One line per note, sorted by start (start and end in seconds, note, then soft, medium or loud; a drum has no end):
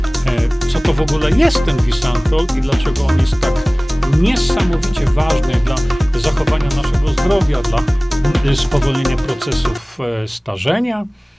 0.04 0.07 D#4 medium
0.04 snare soft
0.04 percussion blips medium
0.04 shaker soft
0.14 0.32 F1 medium
0.14 0.21 F4 medium
0.14 closed hi-hat loud
0.14 percussion blips medium
0.14 shaker loud
0.14 shaker medium
0.27 0.33 F4 medium
0.27 percussion blips medium
0.27 shaker soft
0.38 0.42 D#4 medium
0.38 kick loud
0.38 shaker medium
0.51 0.56 F4 medium
0.51 closed hi-hat soft
0.51 shaker soft
0.61 0.79 F1 loud
0.61 0.68 F4 medium
0.61 closed hi-hat loud
0.61 shaker medium
0.61 shaker loud
0.75 0.78 D#4 medium
0.75 shaker soft
0.85 0.91 F4 medium
0.85 kick loud
0.85 snare loud
0.85 shaker medium
0.98 1.05 F1 loud
0.98 1.03 F4 medium
0.98 snare soft
0.98 percussion blips medium
1.08 1.17 F1 loud
1.08 1.12 D#4 medium
1.08 closed hi-hat loud
1.08 shaker loud
1.08 shaker medium
1.21 1.37 F1 medium
1.21 1.26 F4 medium
1.21 closed hi-hat soft
1.21 shaker soft
1.31 1.38 F4 medium
1.31 kick loud
1.31 shaker medium
1.45 1.48 D#4 medium
1.45 kick medium
1.45 percussion blips medium
1.45 shaker soft
1.54 1.72 F1 loud
1.54 1.62 F3 loud
1.54 1.62 C4 medium
1.54 1.61 F4 medium
1.54 1.62 C5 loud
1.54 closed hi-hat loud
1.54 percussion blips medium
1.54 shaker medium
1.68 1.73 F4 medium
1.68 closed hi-hat soft
1.68 shaker soft
1.79 1.82 D#4 medium
1.79 kick loud
1.79 snare loud
1.79 shaker medium
1.92 1.97 F4 medium
1.92 percussion blips medium
1.92 shaker soft
2.02 2.19 F1 medium
2.02 2.08 F4 medium
2.02 closed hi-hat medium
2.02 shaker medium
2.02 shaker loud
2.15 2.18 D#4 medium
2.15 percussion blips medium
2.15 shaker soft
2.25 2.32 F4 medium
2.25 kick loud
2.25 shaker medium
2.39 2.44 F4 medium
2.39 closed hi-hat soft
2.39 shaker soft
2.49 2.66 F1 loud
2.49 2.58 C4 medium
2.49 closed hi-hat medium
2.49 shaker medium
2.62 shaker soft
2.72 2.82 D#4 medium
2.72 kick loud
2.72 snare loud
2.72 percussion blips medium
2.72 shaker medium
2.85 2.93 F1 medium
2.85 2.90 F4 medium
2.85 snare medium
2.85 percussion blips medium
2.85 shaker soft
2.96 3.10 C2 medium
2.96 snare medium
2.96 closed hi-hat loud
2.96 open hi-hat medium
2.96 shaker medium
3.08 3.24 F2 medium
3.08 3.14 D#4 loud
3.08 percussion blips medium
3.08 shaker soft
3.19 3.23 D#4 medium
3.19 kick loud
3.19 shaker medium
3.19 shaker soft
3.32 3.37 F4 medium
3.32 kick medium
3.32 shaker soft
3.43 3.60 F1 loud
3.43 3.54 F3 medium
3.43 3.54 C4 medium
3.43 3.49 F4 medium
3.43 3.54 C5 loud
3.43 closed hi-hat medium
3.43 percussion blips medium
3.43 shaker medium
3.56 3.59 D#4 medium
3.56 closed hi-hat soft
3.56 shaker soft
3.66 3.72 F4 medium
3.66 kick loud
3.66 snare loud
3.66 shaker soft
3.66 shaker medium
3.79 3.84 F4 medium
3.79 snare soft
3.79 percussion blips medium
3.79 shaker soft
3.89 4.07 F1 medium
3.89 3.93 D#4 medium
3.89 closed hi-hat medium
3.89 shaker medium
4.02 4.08 F4 medium
4.02 percussion blips medium
4.02 shaker soft
4.13 4.19 F4 medium
4.13 kick loud
4.13 shaker medium
4.26 4.29 D#4 medium
4.26 closed hi-hat soft
4.26 shaker soft
4.36 4.54 F1 medium
4.36 4.43 F4 medium
4.36 closed hi-hat medium
4.36 shaker medium
4.49 4.55 F3 medium
4.49 4.55 C4 medium
4.49 4.55 F4 medium
4.49 4.55 C5 medium
4.49 shaker soft
4.59 4.64 D#4 medium
4.59 kick loud
4.59 snare loud
4.59 shaker medium
4.73 4.80 F1 loud
4.73 4.78 F4 medium
4.73 snare soft
4.73 percussion blips medium
4.83 4.92 F1 loud
4.83 4.90 F4 medium
4.83 closed hi-hat medium
4.83 shaker loud
4.83 shaker medium
4.96 5.12 F1 medium
4.96 4.99 D#4 medium
4.96 closed hi-hat soft
4.96 shaker soft
5.06 5.13 F4 medium
5.06 kick loud
5.06 percussion blips medium
5.06 shaker soft
5.06 shaker medium
5.20 5.25 F4 medium
5.20 kick medium
5.20 shaker soft
5.30 5.47 F1 loud
5.30 5.38 F3 loud
5.30 5.37 C4 medium
5.30 5.34 D#4 medium
5.30 5.37 C5 loud
5.30 closed hi-hat medium
5.30 percussion blips medium
5.30 shaker loud
5.30 shaker medium
5.43 5.48 F4 medium
5.43 closed hi-hat soft
5.43 shaker soft
5.53 5.60 F4 medium
5.53 kick loud
5.53 snare loud
5.53 shaker medium
5.67 5.70 D#4 medium
5.67 percussion blips medium
5.67 shaker soft
5.77 5.94 F1 medium
5.77 5.83 F4 medium
5.77 closed hi-hat medium
5.77 shaker medium
5.90 5.95 F4 medium
5.90 percussion blips medium
5.90 shaker soft
6.00 6.04 D#4 medium
6.00 kick loud
6.00 shaker medium
6.13 6.19 F4 medium
6.13 closed hi-hat soft
6.13 shaker soft
6.24 6.41 F1 medium
6.24 6.30 F4 medium
6.24 closed hi-hat medium
6.24 shaker medium
6.37 6.40 D#4 medium
6.37 percussion blips medium
6.37 shaker soft
6.47 6.54 F4 medium
6.47 kick loud
6.47 snare loud
6.47 shaker medium
6.47 shaker soft
6.60 6.68 F1 loud
6.60 6.66 F4 medium
6.60 snare medium
6.60 percussion blips medium
6.71 6.80 F1 loud
6.71 6.75 D#4 medium
6.71 snare medium
6.71 closed hi-hat medium
6.71 open hi-hat medium
6.71 shaker medium
6.83 6.99 F1 medium
6.83 6.89 F4 medium
6.83 percussion blips medium
6.83 shaker soft
6.94 7.01 F4 medium
6.94 kick loud
6.94 shaker soft
6.94 shaker medium
7.07 7.10 D#4 medium
7.07 kick medium
7.07 shaker soft
7.18 7.35 F1 loud
7.18 7.29 F3 medium
7.18 7.29 C4 medium
7.18 7.24 F4 medium
7.18 7.29 C5 loud
7.18 closed hi-hat medium
7.18 percussion blips medium
7.18 shaker medium
7.31 7.36 F4 medium
7.31 closed hi-hat soft
7.31 shaker soft
7.41 7.45 D#4 medium
7.41 kick loud
7.41 snare loud
7.41 shaker soft
7.41 shaker medium
7.54 7.59 F4 medium
7.54 snare soft
7.54 percussion blips medium
7.54 shaker soft
7.64 7.82 F1 medium
7.64 7.71 F4 medium
7.64 closed hi-hat medium
7.64 percussion blips medium
7.64 shaker medium
7.77 7.81 D#4 medium
7.77 percussion blips medium
7.77 shaker soft
7.88 7.94 F4 medium
7.88 kick loud
7.88 shaker medium
8.01 8.06 F4 medium
8.01 closed hi-hat soft
8.01 shaker soft
8.11 8.29 F1 medium
8.11 8.15 D#4 medium
8.11 closed hi-hat medium
8.11 shaker medium
8.24 8.30 F3 medium
8.24 8.30 C4 medium
8.24 8.30 F4 medium
8.24 8.30 C5 medium
8.24 shaker soft
8.35 8.41 F4 medium
8.35 kick loud
8.35 snare loud
8.35 shaker medium
8.35 shaker soft
8.48 8.55 F1 loud
8.48 8.51 D#4 medium
8.48 snare soft
8.48 percussion blips medium
8.58 8.67 F1 loud
8.58 8.65 F4 medium
8.58 snare medium
8.58 closed hi-hat medium
8.58 shaker medium
8.65 snare medium
8.65 shaker medium
8.71 8.87 F1 medium
8.71 8.76 F4 medium
8.71 snare medium
8.71 shaker soft
8.71 shaker medium
8.77 snare medium
8.77 shaker medium
8.82 8.86 D#4 medium
8.82 shaker medium
8.95 9.00 F4 medium
8.95 percussion blips medium
8.95 shaker soft
9.05 9.22 F1 loud
9.05 9.12 F3 loud
9.05 9.12 C4 medium
9.05 9.11 F4 medium
9.05 9.12 C5 loud
9.05 closed hi-hat medium
9.05 percussion blips medium
9.05 shaker medium
9.18 9.21 D#4 medium
9.18 closed hi-hat soft
9.18 shaker soft
9.29 9.35 F4 medium
9.29 snare loud
9.29 shaker medium
9.42 9.47 F4 medium
9.42 percussion blips medium
9.42 shaker soft
9.52 9.69 F1 medium
9.52 9.56 D#4 medium
9.52 snare loud
9.52 closed hi-hat medium
9.52 shaker medium
9.65 9.70 F4 medium
9.65 closed hi-hat soft
9.65 percussion blips medium
9.65 shaker soft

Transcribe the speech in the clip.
co to w ogóle jest ten Visantol i dlaczego on jest tak niesamowicie ważny dla zachowania naszego zdrowia, dla spowolnienia procesów e, starzenia.